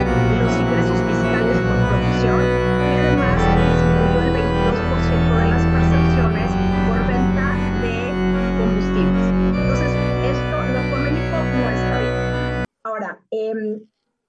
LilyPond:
<<
  \new Staff \with { instrumentName = "Pipe organ" } { \time 4/4 \key b \minor \tempo 4 = 76 fis'1 | cis''16 a'16 b'4. a'4. g'8 | g'4 fis'2~ fis'8 r8 | d''2 cis''4 b'4 | }
  \new Staff \with { instrumentName = "Pipe organ" } { \clef bass \time 4/4 \key b \minor << { ais,16 fis16 <cis' e'>16 e16 fis16 e16 <cis' e'>16 fis16 b,16 b16 <b d'>16 fis16 b16 fis16 <b d'>16 b16 | e,16 g16 cis'16 e16 g16 e16 cis'16 g16 e,16 e16 cis'16 g16 e16 g16 cis'16 e16 | fis,16 fis16 <b d'>16 d16 fis16 d16 <b d'>16 fis16 fis,16 fis16 <ais cis'>16 cis16 fis16 cis16 <ais cis'>16 fis16 | b,16 b16 <b d'>16 fis16 b16 fis16 <b d'>16 b16 fis16 b16 <b d'>16 fis16 b16 fis16 <b d'>16 b16 | } \\ { ais,,2 b,,2 | e,,2 e,,2 | fis,,2 fis,,2 | b,,1 | } >> }
>>